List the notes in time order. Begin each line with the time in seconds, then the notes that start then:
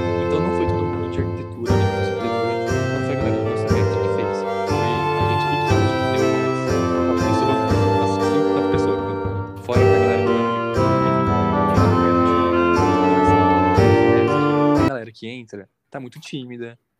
Already playing: F2 F4 A4 C5
0.68 frame drum
0.93 frame drum
1.18 frame drum
1.66 G2 D4 G4 A#4 G5, frame drum
1.70 A#4
1.95 C5
2.20 A#2 D5 F5
2.46 C5
2.67 C3 C4 G4 C5 E5, frame drum
2.72 G4
2.96 frame drum
3.21 A2 A#4, frame drum
3.46 A4 D5
3.68 G2 D4 G4 A#4 C5, frame drum
3.96 A#4
4.21 A4
4.44 G4 F5
4.67 D4 F4 A4 A5, frame drum
4.71 D3 F4
4.95 A4, frame drum
5.20 G4, frame drum
5.45 F4
5.66 C3 E4 G4 C5, frame drum
5.71 E4 G5
6.16 E4 G4 C5
6.20 E4 A4 E5
6.46 G4
6.67 F2 C4 F4 A4 C5, frame drum
6.71 D5
6.95 C5, frame drum
7.17 A2 C4 F4 C5, frame drum
7.21 G4 A5
7.46 F4
7.68 G2 A#3 D4 G4 A5, frame drum
7.72 A#3
8.20 A#3 D4 G4 G5
8.74 frame drum
8.99 frame drum
9.25 frame drum
9.72 G2 A#3 D4 G4 E5, frame drum
10.26 A#2 F4 D5
10.74 C3 G3 C4 E4 G4 C5, frame drum
11.02 A#4, frame drum
11.27 E2 A4, frame drum
11.52 D4 G4
11.74 F2 A3 C4 F4, frame drum
11.78 F2 A4
11.85 A#3
11.91 C4
12.04 C5
12.28 D5
12.52 F4 C5
12.74 F#2 A3 D4 A4
12.78 D4 D5, frame drum
13.02 E5, frame drum
13.27 D5, frame drum
13.53 C5
13.75 A#2 A#3 D4 F4 G4 A#4, frame drum
14.03 C5
14.27 D3 D4 F4 D5
14.53 D4
14.75 C3 C4 E4 E5, frame drum
14.80 C4